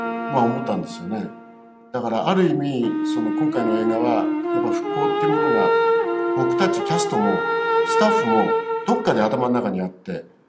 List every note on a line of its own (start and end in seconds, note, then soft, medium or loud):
0.00 1.22 A#3 medium
2.83 3.44 D#4 medium
3.43 3.90 F4 medium
3.89 4.43 D#4 medium
4.44 4.84 F4 medium
4.86 5.35 G#4 medium
5.33 6.07 A#4 medium
6.05 6.81 F4 medium
6.80 7.11 G#4 medium
7.10 9.20 A#4 medium